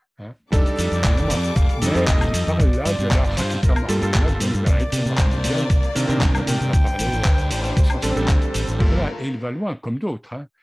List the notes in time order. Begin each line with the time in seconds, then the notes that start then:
0.52 F1 G3 D4 D#4 A4 D5 D6, kick, closed hi-hat, shaker
0.66 closed hi-hat, shaker
0.79 F2, open hi-hat, shaker
0.92 F2, closed hi-hat, shaker
1.04 F1, kick, clap, closed hi-hat, shaker
1.17 closed hi-hat, shaker
1.30 F2, open hi-hat, shaker
1.43 closed hi-hat, shaker
1.56 F1 F5, kick, closed hi-hat, shaker
1.69 closed hi-hat, shaker
1.81 F2 G3 D4 D#4 A4 D#5, open hi-hat, shaker
1.94 F2 G3 C4 D#4 A4, clap, closed hi-hat, shaker
2.08 F1, kick, clap, closed hi-hat, shaker
2.21 closed hi-hat, high woodblock, shaker
2.34 F2, open hi-hat, shaker
2.47 F2, closed hi-hat, shaker
2.59 G1 F4 D5, kick, closed hi-hat, shaker
2.73 closed hi-hat, shaker
2.85 G2, open hi-hat, shaker
2.99 G2, closed hi-hat, shaker
3.11 G1, kick, clap, closed hi-hat, shaker
3.25 closed hi-hat, shaker
3.37 G2 C5, open hi-hat, shaker
3.50 open hi-hat, shaker
3.63 G1 A#4, kick, closed hi-hat, shaker
3.76 closed hi-hat, high woodblock, shaker
3.88 G2 G3 A#3 F4 A4, open hi-hat, shaker
4.01 G2 G3 A#3 F4 A4, closed hi-hat, shaker
4.14 G1, kick, clap, closed hi-hat, shaker
4.28 closed hi-hat, shaker
4.40 G2 C5, open hi-hat, shaker
4.54 G2, closed hi-hat, shaker
4.66 C2 A#3 D5, kick, closed hi-hat, shaker
4.80 closed hi-hat, shaker
4.92 C3, open hi-hat, shaker
5.06 C3, closed hi-hat, shaker
5.18 C2 C5, kick, clap, closed hi-hat, shaker
5.31 closed hi-hat, shaker
5.44 C3, open hi-hat, shaker
5.57 closed hi-hat, shaker
5.70 C2 D5, kick, closed hi-hat, shaker
5.83 closed hi-hat, shaker
5.95 C3 D#3 C4 D4 A#4, open hi-hat, shaker
6.08 C3 D#3 C4 D4 A#4, clap, closed hi-hat, shaker
6.21 C2, kick, clap, closed hi-hat, shaker
6.35 closed hi-hat, high woodblock, shaker
6.47 C3 G5, open hi-hat, shaker
6.61 C3, closed hi-hat, shaker
6.73 D2 G3 D4 C5, kick, closed hi-hat, shaker
6.86 closed hi-hat, shaker
6.99 A1, open hi-hat, shaker
7.12 A1, closed hi-hat, shaker
7.25 D2, kick, clap, closed hi-hat, shaker
7.38 closed hi-hat, shaker
7.51 A1, open hi-hat, shaker
7.64 open hi-hat, shaker
7.77 D2, kick, closed hi-hat, shaker
7.90 closed hi-hat, high woodblock, shaker
8.02 A1 G3 C4 D4 A4, open hi-hat, shaker
8.15 A1 G3 C4 D4 A4, closed hi-hat, shaker
8.28 D2, kick, clap, closed hi-hat, shaker
8.42 closed hi-hat, shaker
8.54 A1, open hi-hat, shaker
8.67 A1, closed hi-hat, shaker
8.79 G1 G3 A3 A#3 F4 A4 A#4, kick, crash